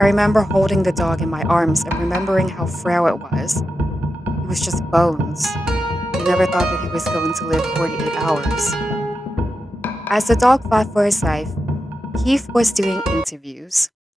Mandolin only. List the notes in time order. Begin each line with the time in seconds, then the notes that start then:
5.44 G#4
5.67 A#4
6.14 C#5
6.19 D#5
6.26 C#5
6.52 F5
6.60 D#5
7.06 D#5
7.53 A#4
7.59 C#5
7.64 A#4
7.76 A#4
7.99 G#4
8.06 A#4
8.13 G#4
8.20 A#4
8.28 G#4
8.36 A#4
8.43 G#4
8.51 A#4
8.58 G#4
8.66 A#4
8.72 G#4
12.83 A#4
13.06 C#5